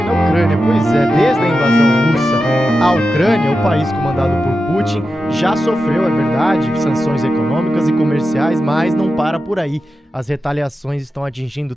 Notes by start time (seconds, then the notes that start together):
0.04 A3 D#4 F4 G4
0.08 F2
0.33 G2 F4
0.46 D#4
0.59 A2 D4
0.84 A#2 F4
1.10 D3 G4
1.36 C3 A4
1.49 A#4
1.58 A#2 A#3 D4 F4
1.62 A#2
1.88 C3
2.14 D3 D5
2.36 G#3 D#4 G#4
2.41 C3 D#5
2.68 A#2
2.96 G#2 C5
3.19 G#3 D4 F4
3.24 A#2 G#4
3.52 G#2 F4
3.82 G2 G4
4.12 F2 F4
4.43 G2
4.76 G#2
5.09 D#3 D#4
5.16 G3
5.23 A#3
5.30 D#4
5.37 A#4